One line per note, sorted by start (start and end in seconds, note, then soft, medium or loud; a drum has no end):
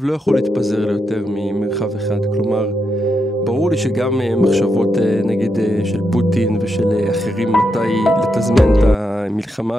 0.26 4.40 G#2 medium
0.26 4.38 G#3 medium
0.26 4.39 D#4 medium
0.26 4.40 G4 medium
0.26 4.40 C5 medium
0.31 4.40 A#4 medium
0.31 4.41 C5 medium
4.40 8.53 G2 medium
4.40 6.48 F3 medium
4.40 8.52 G3 medium
4.40 8.53 D4 medium
4.40 8.53 F4 medium
4.40 8.53 B4 medium
4.45 8.54 A4 medium
4.45 4.52 A#4 medium
4.54 8.58 B4 medium
6.51 8.55 G3 medium
7.54 8.02 B5 medium
8.06 8.54 E5 medium
8.56 8.95 G#1 loud
8.56 8.95 G#3 medium
8.56 8.95 C4 medium
8.56 8.95 D#4 medium
8.56 8.95 G4 medium
8.56 8.95 A#4 medium
8.56 8.95 C5 medium
8.56 kick loud
8.56 closed hi-hat medium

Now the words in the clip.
לא יכול להתפזר ליותר ממרחב אחד. כלומר, ברור לי שגם אה, מחשבות אה, נגיד אה, של פוטין ושל אחרים מתי לתזמן את המלחמה